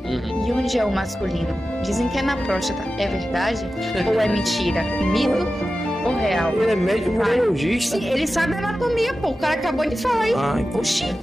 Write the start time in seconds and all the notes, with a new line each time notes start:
0.04 F2 C4 A4 F5
0.28 A3 C4 A4 A5
0.51 A3 C4 A4 G5
0.74 A3 C4 A4 F5
0.98 G2 C5 E5
1.22 A#3 C4 C5 D5
1.45 A#3 C4 E4 C5 E5
1.69 A#3 C4 C5
1.91 F2 F4 A5
2.15 A3 C4 C5 C6
2.38 A3 C4 D4 C5 A#5
2.62 A3 C4 C5 A5
2.84 A2 C4 C5 G5
3.07 A3 C4 C5 F5
3.30 A3 C4 C5 E5
3.53 A3 C4 C5
3.76 A2 F4 F5
3.99 F3 C4 C5 G5
4.22 A#2 D4 D5 A#5
4.45 F3 D4 A#4
4.57 A5
4.68 G2 D4 A#5
4.92 G3 D4 A#4
5.03 C6
5.14 G3 D4 A#4 D5
5.37 G3 D4 A#4
5.61 F2 F5
5.84 A3 D4 A4 A5
6.08 D#2 G4 C5 G5
6.33 G3 C4 C5 D#5
6.57 F2 F4 A#4 C5
6.81 A#3 C4 C5
7.05 F2 A4
7.30 A3 C4 C5
7.53 A#2 A#3 D5
7.69 F3
7.85 A3 D4 A#4
8.00 A#2 G3 D#4 C5
8.17 G3
8.22 F3
8.32 D#4 C5
8.47 A2 F4
8.63 C4
8.78 D#3 F4
8.93 D3 A3 G4
9.10 F4
9.16 C3
9.26 C5
9.40 A#2 C4 F4 D5
9.56 D4
9.72 A#3 F4 A#4
9.87 A#2 A3 D#4 D#5
10.03 D#4
10.11 G3
10.19 G4 A#4
10.33 A#2 D4 D5
10.50 D4
10.65 F3 F4
10.80 D#3 F3 G4
10.96 F4
11.01 D3
11.12 A#4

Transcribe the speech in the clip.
Uhum. E onde é o masculino? Dizem que é na próstata. É verdade? ou é mentira? Mito ou real? Ele é médico Vai. urologista. Sim, ele sabe anatomia, pô. O cara acabou de falar aí. Ah, então. Oxi,